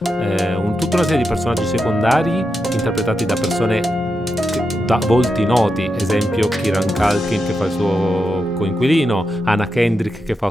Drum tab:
CC |------------------------------------------------------------------------------------------------|------------------------------------------------------------------------------------------------|------------------------------------------------------------------------------------------------|------------------------------------------------------------------------------------------------|
HH |x-----------------x-----------------------x-----x--x--x--x--------x-----------------x-----------|x-----------------x-----------------------x-----x---x---x---------x-----------x-----x---x---x---|x-----------------x-----------------------x-----x--x--x--x--------x-----------------x-----------|x-----------------x-----------------------x-----x-----x-----------x-----------x-----x---x---x---|
CP |------------------------------------------------------------------------------------------------|------------------------------------------------------------------------------------------------|------------------------------------------------------------------------------------------------|------------------------------------------------------------------------x-----------------------|
BD |------------------------------------------------------------------------------------------------|------------------------------------------------------------------------------------------------|------------------------------------------------------------------------------------------------|------------------------------------------------------------------------------------------------|

CC |x-----------------------------------------------------------------------------------------------|------------------------------------------------------------------------------------------------|
HH |x---x---x---------------------------------------------------------------------------------------|------------------------------------------------------------------------------------------------|
CP |------------------------------------------------------------------------------------------------|------------------------------------------------------------------------------------------------|
BD |o-----------------------------------------------------------------------------------------------|------------------------------------------------------------------------------------------------|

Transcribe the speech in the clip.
eh, un, tutta una serie di personaggi secondari interpretati da persone da volti noti, esempio Kiran Kalkin che fa il suo coinquilino, Anna Kendrick che fa